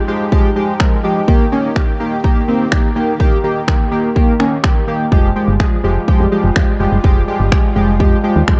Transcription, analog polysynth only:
0.08 0.25 F3 medium
0.08 0.26 G#3 medium
0.08 0.26 G4 loud
0.32 0.49 F3 loud
0.32 0.50 G#3 loud
0.32 0.50 G4 loud
0.56 0.73 F3 medium
0.56 0.74 G#3 medium
0.56 0.74 G4 loud
0.80 0.97 F3 medium
0.80 0.98 G#3 medium
0.80 0.98 A#4 loud
1.04 1.21 F3 medium
1.04 1.22 G#3 medium
1.04 1.22 G4 loud
1.28 1.45 D#3 loud
1.28 1.46 A#3 loud
1.28 1.46 G4 loud
1.52 1.69 D#3 medium
1.52 1.70 A#3 medium
1.52 1.70 C#4 loud
1.76 1.93 D#3 medium
1.76 1.94 A#3 medium
1.76 1.94 G4 loud
2.00 2.17 D#3 medium
2.00 2.18 A#3 medium
2.00 2.18 G4 loud
2.24 2.41 D#3 loud
2.24 2.42 A#3 loud
2.24 2.42 G4 loud
2.48 2.65 D#3 medium
2.48 2.66 A#3 medium
2.48 2.66 C4 loud
2.72 2.89 D#3 medium
2.72 2.90 A#3 medium
2.72 2.90 G4 medium
2.96 3.13 D#3 medium
2.96 3.14 A#3 medium
2.96 3.14 G4 loud
3.20 3.37 D#3 loud
3.20 3.38 A#3 loud
3.20 3.38 G4 loud
3.44 3.61 D#3 medium
3.44 3.61 A#3 medium
3.44 3.62 G4 loud
3.68 3.85 D#3 medium
3.68 3.85 A#3 medium
3.68 3.86 G4 medium
3.91 4.09 D#3 medium
3.91 4.09 A#3 medium
3.91 4.09 G4 loud
4.15 4.33 D#3 loud
4.15 4.33 A#3 loud
4.15 4.34 G4 loud
4.39 4.57 D#3 medium
4.39 4.57 A#3 medium
4.39 4.58 C#4 loud
4.63 4.81 D#3 medium
4.63 4.81 A#3 medium
4.63 4.82 G4 loud
4.88 5.05 D#3 medium
4.88 5.05 A#3 medium
4.88 5.06 G4 loud
5.12 5.29 F3 loud
5.12 5.29 G#3 loud
5.12 5.30 G4 loud
5.36 5.53 F3 medium
5.36 5.54 G#3 medium
5.36 5.54 G4 medium
5.60 5.77 F3 medium
5.60 5.77 G#3 medium
5.60 5.78 G#4 medium
5.84 6.01 F3 medium
5.84 6.02 G#3 medium
5.84 6.02 G4 loud
6.08 6.25 F3 loud
6.08 6.26 G#3 loud
6.08 6.26 G4 loud
6.32 6.49 F3 medium
6.32 6.49 G#3 medium
6.32 6.50 G4 loud
6.56 6.73 F3 medium
6.56 6.74 G#3 medium
6.56 6.74 G4 loud
6.80 6.97 F3 medium
6.80 6.98 G#3 medium
6.80 6.98 G4 loud
7.04 7.21 F3 loud
7.04 7.21 G#3 loud
7.04 7.22 G4 loud
7.28 7.45 F3 medium
7.28 7.46 G#3 medium
7.28 7.46 G4 loud
7.51 7.69 F3 medium
7.51 7.69 G#3 medium
7.51 7.70 G4 medium
7.76 7.93 F3 medium
7.76 7.93 G#3 medium
7.76 7.94 G4 loud
8.00 8.17 F3 loud
8.00 8.17 G#3 loud
8.00 8.18 G4 loud
8.24 8.41 F3 medium
8.24 8.41 G#3 medium
8.24 8.42 G4 loud
8.48 8.60 F3 medium
8.48 8.60 G#3 medium
8.48 8.60 G4 loud

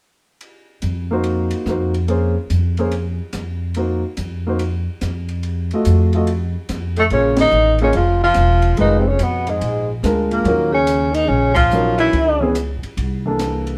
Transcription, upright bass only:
0.83 1.51 F2 medium
1.66 2.35 F2 medium
2.50 3.19 F2 medium
3.33 4.02 F2 medium
4.18 4.86 F2 medium
5.02 5.70 F2 medium
5.86 6.54 F2 medium
6.69 7.08 F2 medium
7.10 7.50 A#1 medium
7.52 7.91 A1 medium
7.94 8.33 F1 medium
8.36 8.75 E1 medium
8.78 9.17 F1 medium
9.19 9.59 F2 medium
9.61 10.00 A#1 medium
10.03 10.42 D2 medium
10.44 11.25 D#2 medium
11.29 12.08 A#1 medium
12.13 12.78 C#2 medium
12.83 muted upright bass stroke soft
12.97 13.76 C2 medium

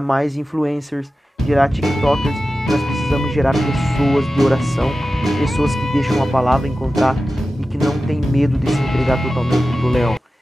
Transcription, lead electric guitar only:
1.83 2.03 A4 medium
2.06 2.25 B4 medium
2.26 2.67 A4 medium
2.68 2.88 B4 medium
2.89 3.30 B4 medium
3.54 3.74 G#4 medium
3.54 3.74 E5 medium
3.75 3.94 G#4 medium
3.75 3.95 E5 medium
3.95 4.15 G#4 medium
3.95 4.16 E5 medium
4.17 4.36 E4 medium
4.17 4.37 C#5 medium
4.38 4.58 E4 medium
4.38 4.59 C#5 medium
4.60 4.79 E4 medium
4.60 4.81 C#5 medium
4.81 5.01 D#4 medium
4.81 5.01 B4 medium
5.02 5.22 D#4 medium
5.02 5.23 B4 medium
5.24 5.43 D#4 medium
5.24 5.45 B4 medium
5.47 6.29 B4 medium
8.67 8.87 G#4 medium
8.67 8.87 E5 medium
8.88 9.07 G#4 medium
8.88 9.08 E5 medium
9.09 9.28 G#4 medium
9.09 9.29 E5 medium
9.30 9.50 E4 medium
9.30 9.50 C#5 medium
9.51 9.71 E4 medium
9.51 9.72 C#5 medium
9.72 9.92 E4 medium
9.72 9.94 C#5 medium
9.94 10.13 G#4 medium
9.94 10.15 B4 medium

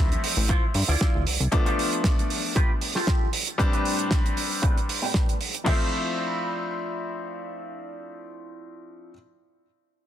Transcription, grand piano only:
0.00 0.85 F3 medium
0.00 0.85 A3 medium
0.00 0.86 C4 medium
0.00 0.86 E5 medium
1.52 2.92 F3 medium
1.52 2.92 A3 medium
1.52 2.93 B3 medium
1.52 2.93 D4 medium
3.58 4.99 G3 medium
3.58 4.99 C4 medium
3.58 5.00 D4 medium
3.58 4.99 B4 medium
5.64 9.10 F3 medium
5.64 9.11 A3 medium
5.64 9.12 C4 medium
5.64 9.13 E5 medium

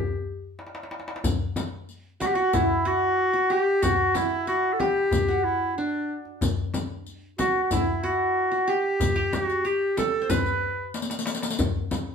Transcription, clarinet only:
0.00 0.59 G4 loud
2.21 2.28 F#4 medium
2.26 2.36 G4 medium
2.35 2.56 F#4 medium
2.54 2.88 E4 medium
2.87 3.53 F#4 loud
3.52 3.85 G4 medium
3.83 4.18 F#4 medium
4.16 4.47 E4 medium
4.48 4.75 F#4 medium
4.73 4.81 A4 medium
4.80 5.45 G4 medium
5.44 5.76 E4 medium
5.77 6.22 D4 medium
7.39 7.62 F#4 medium
7.63 7.74 F#4 medium
7.72 8.05 E4 medium
8.04 8.71 F#4 medium
8.70 9.36 G4 medium
9.34 9.68 F#4 medium
9.67 9.98 G4 medium
9.99 10.32 A4 medium
10.30 10.95 B4 medium

